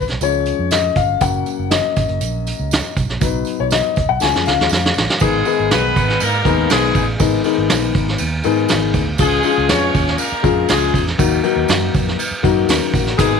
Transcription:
0.08 B1, snare, closed hi-hat
0.21 C#2 F3 G#3 C#4 C#5, closed hi-hat, tambourine
0.46 closed hi-hat, tambourine
0.59 F2
0.71 D#5, snare, closed hi-hat, tambourine
0.95 G1 F5, kick, closed hi-hat, tambourine
1.21 F#1 F#3 A#3 C#4 F#5, kick, closed hi-hat, tambourine
1.46 closed hi-hat, tambourine
1.59 F#1
1.71 D#5, snare, closed hi-hat, tambourine
1.96 G#1, kick, closed hi-hat, tambourine
2.08 F#1, closed hi-hat
2.21 A#1, closed hi-hat, tambourine
2.47 closed hi-hat, tambourine
2.60 C#2
2.71 snare, closed hi-hat, tambourine
2.96 B1, kick, closed hi-hat, tambourine
3.09 A#1, snare
3.20 B1 F#3 B3 D#4 B4, kick, closed hi-hat, tambourine
3.45 closed hi-hat, tambourine
3.60 B1 C#5
3.71 D#5, snare, closed hi-hat, tambourine
3.96 C#2, kick, closed hi-hat, tambourine
4.09 B1 F#5
4.20 C#2 F3 G#3 C#4 G#5, snare, tambourine
4.34 F2, snare
4.46 C#2 F5, snare, tambourine
4.59 D#2, snare
4.69 F2 F5, snare, tambourine
4.86 snare
4.94 A1, snare, tambourine
5.10 snare
5.20 G#1 D#3 G#3 B3 D#4 G#4, kick, ride, tambourine
5.45 D#3 G#3 B3 D#4 G#4, ride, tambourine
5.60 G#1
5.71 B1 B3 B4, snare, ride, tambourine
5.96 G#1, kick, ride, tambourine
6.08 snare, ride
6.20 G#2 A#3 A#4, ride, tambourine
6.45 D#2 D#3 G#3 B3 D#4 G#4, kick, ride, tambourine
6.58 ride
6.70 B1 G#3 G#4, snare, ride, tambourine
6.95 A1, kick, ride, tambourine
7.19 G#1 D#3 G#3 B3 D#4 G#4, kick, ride, tambourine
7.44 D#3 G#3 B3 D#4 G#4, ride, tambourine
7.58 G#1
7.69 A#1, snare, ride, tambourine
7.94 G#1, kick, ride, tambourine
8.08 snare
8.18 D#2, ride, tambourine
8.44 G#2 D#3 G#3 B3 D#4 G#4, ride, tambourine
8.57 ride
8.69 G#1, snare, ride, tambourine
8.93 D2, kick, ride, tambourine
9.18 C#2 F3 G#3 C#4 F4 G#4, kick, ride, tambourine
9.43 F3 G#3 C#4 D#4 G#4, ride, tambourine
9.49 F4
9.58 C#2
9.69 F2 C#4 C#5, snare, ride, tambourine
9.95 D#2, kick, ride, tambourine
10.07 snare
10.18 A#3 A#4, ride, tambourine
10.32 muted fingered electric bass stroke
10.43 F2 F3 G#3 C#4 F4 G#4, kick, ride, tambourine
10.68 C#2 G#3 G#4, snare, ride, tambourine
10.94 E2, kick, ride, tambourine
11.07 snare
11.18 D#2 D#3 F#3 A#3 D#4 F#4, kick, ride, tambourine
11.43 D#3 F#3 A#3 D#4 F#4, ride, tambourine
11.56 D#2
11.68 F#2, snare, ride, tambourine
11.94 F2, kick, ride, tambourine
12.08 snare
12.19 ride, tambourine
12.31 muted fingered electric bass stroke
12.43 F#2 D#3 F#3 A#3 D#4 F#4, kick, ride, tambourine
12.69 D#2 C#4 A#4, snare, ride, tambourine
12.93 A1 A#3 F#4, kick, open hi-hat, ride, tambourine
13.07 snare
13.17 G#1 D#3 G#3 B3 D#4 G#4, kick, hi-hat pedal, ride, tambourine

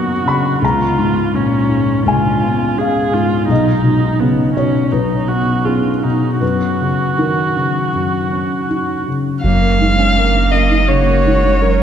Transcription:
Already playing: F#2 C#3 D#3 A#3 B3 F#4 A#5
0.25 C#3 B5
0.62 C#2 F4 A#5
0.98 G#2
1.34 A#2 C#4
1.69 G#2
2.06 C#2 F4 G#5
2.42 B3
2.77 C#4 G#4 F5
3.13 G#2 F4
3.48 B1 D#4 D#5
3.84 B2
4.20 C#3 B3
4.55 B2 C#4 C#5
4.92 B1 D#4 B4
5.28 B3 F#4
5.65 C#4 F4 G#4
6.04 B2 D#4
6.41 F#2 F#4 B4
6.80 C#3
7.18 D#3 A#4
7.56 C#3
7.94 F#2
8.32 C#4
8.69 D#4
9.07 C#3
9.43 F#1 F#2 A#3 F5
9.62 A#4
9.79 G#3 D#4
9.99 C#4
10.16 A#3 A#4
10.34 C#4
10.51 A#4 D#5
10.70 D#4
10.88 C#3 A#3 F#4 C#5
11.06 A#4
11.26 G#3 D#4
11.44 C#4
11.61 F#3 A#4

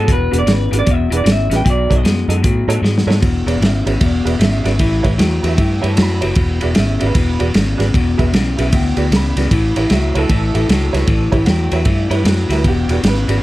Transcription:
0.07 E1 E2 B2, kick, closed hi-hat
0.12 B4
0.31 E1 E2 B2 D4 F#4 G#4 B4, closed hi-hat
0.39 D5
0.46 G#1 E2 C#3, snare, closed hi-hat
0.52 B4
0.71 G#1 E2 C#3 D4 F#4 G#4 B4, closed hi-hat
0.79 D5
0.85 E1 E2 B2, kick, closed hi-hat
0.91 E5
1.10 E1 E2 B2 D4 F#4 G#4 B4, closed hi-hat
1.17 D5
1.24 G#1 E2 C#3, snare, closed hi-hat
1.32 E5
1.49 A1 E2 C#3 D4 F#4 G#4 B4, snare, closed hi-hat
1.56 G5
1.64 B1 B2 F#3, kick, closed hi-hat
1.70 D5
1.89 B1 B2 F#3 D#4 F#4 A4 C#5, kick, closed hi-hat
1.95 D#5
2.04 F#2 B2 G#3, snare, closed hi-hat
2.28 F#2 B2 G#3 D#4 F#4 A4 D#5, closed hi-hat
2.43 A2 B2 F#3, kick, closed hi-hat
2.68 A2 B2 F#3 D#4 F#4 A4 C#5, closed hi-hat
2.82 G#2 B2 G#3, snare
2.98 snare
3.07 G#2 B2 G#3 D#4 F#4 A4 C#5
3.11 snare
3.21 E1 E2 B2, kick, ride
3.46 E1 E2 B2 F#4 G#4 B4 D5, ride
3.52 D5
3.60 G#1 E2 C#3, snare, ride
3.66 E5
3.86 G#1 E2 C#3 F#4 G#4 B4 C#5, ride
4.01 E1 E2 B2, kick, ride
4.05 D5
4.25 E1 E2 B2 F#4 G#4 B4 D5, ride
4.30 E5
4.39 G#1 E2 C#3, snare, ride
4.44 E5
4.64 G#1 E2 C#3 F#4 G#4 B4 D5, snare, ride
4.79 A1 A2 E3, kick, ride
5.03 A1 A2 E3 E4 G4 B4 C#5, kick, ride
5.18 E2 A2 F#3, snare, ride
5.43 E2 A2 F#3 E4 G4 B4 E5, ride
5.48 E5
5.57 G2 A2 E3, kick, ride
5.61 G5
5.81 G2 A2 E3 E4 G4 B4 C#5, ride
5.89 A5
5.97 F#2 A2 F#3 A#5, snare, ride
6.02 B5
6.20 F#1 A2 F#3 E4 G4 B4 C#5, ride
6.35 E1 E2 B2, kick, ride
6.61 E1 E2 B2 F#4 G#4 B4 D5, ride
6.65 E5
6.75 G#1 E2 C#3, snare, ride
6.79 E5
6.99 G#1 E2 C#3 F#4 G#4 B4 D5, ride
7.06 B4
7.14 E1 E2 B2, kick, ride
7.39 E1 E2 B2 F#4 G#4 B4 D5, ride
7.54 G#1 E2 C#3, snare, ride
7.77 G#1 E2 C#3 F#4 G#4 B4 D5, snare, ride
7.94 E1 E2 B2, kick, ride
8.18 E1 E2 B2 F#4 G#4 B4 E5, kick, ride
8.32 B1 E2 C#3, snare, ride
8.57 B1 E2 C#3 F#4 G#4 B4 E5, ride
8.62 E5
8.73 D2 E2 B2 G5, kick, ride
8.96 D2 E2 B2 F#4 G#4 B4 D5, ride
9.02 G5
9.11 C#2 E2 C#3 A#5, snare, ride
9.16 B5
9.36 C#2 E2 C#3 F#4 G#4 B4 D5, snare, ride
9.51 A1 A2 E3, kick, ride
9.76 A1 A2 E3 E4 G4 B4 C#5 E5, ride
9.90 C#2 A2 F#3 E5, snare, ride
10.15 C#2 A2 F#3 E4 G4 B4 C#5, ride
10.19 A4
10.29 A1 A2 E3, kick, ride
10.54 A1 A2 E3 E4 G4 B4 E5, ride
10.69 C#2 A2 F#3, snare, ride
10.93 C#2 A2 F#3 E4 G4 B4 C#5, snare, ride
11.07 A1 A2 E3, kick, ride
11.32 A1 A2 E3 E4 G4 B4 C#5, kick, ride
11.45 E2 A2 F#3 F#5 G5, snare, ride
11.72 E2 A2 F#3 E4 G4 B4 C#5 E5, ride
11.85 G2 A2 E3, kick, ride
12.10 G2 A2 E3 E4 G4 B4 C#5, ride
12.15 B4
12.24 F#2 A2 F#3, snare, ride
12.49 D2 A2 F#3 E4 G4 B4 E5, snare, ride
12.55 B4
12.64 E1 E2 B2, kick, ride
12.68 G4
12.89 E1 E2 B2 F#4 G#4 B4 D5, ride
13.03 G#1 E2 C#3, snare, ride
13.08 B4
13.28 G#1 E2 C#3 F#4 G#4 B4 D5, ride

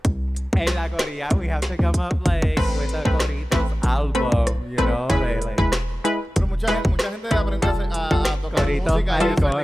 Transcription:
0.05 C2, kick, closed hi-hat
0.36 closed hi-hat
0.53 C2, kick
0.67 cross-stick, snare, closed hi-hat
0.99 cross-stick, snare, closed hi-hat
1.30 C2, kick, closed hi-hat
1.62 snare, closed hi-hat
1.79 D2
1.94 kick, closed hi-hat
2.11 kick
2.26 G1, kick, closed hi-hat
2.42 kick
2.57 A1 A3 C4 B4, kick, crash
2.89 closed hi-hat
3.05 B1 A3 C4 B4, kick
3.19 cross-stick, snare, closed hi-hat
3.51 A1 A3 C4 B4, kick, cross-stick, snare, closed hi-hat
3.83 A1, closed hi-hat
4.15 A3 C4 B4, closed hi-hat
4.32 B1, kick
4.47 cross-stick, closed hi-hat
4.78 A1 A3 C4 B4, closed hi-hat
5.09 E1 G#3 E4 B4, kick, closed hi-hat
5.42 closed hi-hat
5.58 E1 G#3 E4 B4, kick
5.72 cross-stick, snare, closed hi-hat
6.04 G#3 E4 B4, closed hi-hat
6.36 E1, kick, closed hi-hat
6.67 G#3 E4 B4, snare, closed hi-hat
6.85 F1, kick
6.99 cross-stick, snare, closed hi-hat
7.31 G#1 G#3 E4 B4, kick, closed hi-hat
7.62 F1 G3 F4 A4, kick, closed hi-hat
7.94 closed hi-hat
8.11 G1 G3 F4 A4, kick
8.25 cross-stick, snare, closed hi-hat
8.57 F1 G3 F4 A4, kick, cross-stick, snare, closed hi-hat
8.89 F1, closed hi-hat
9.20 G3 F4 A4, closed hi-hat
9.37 G1, kick

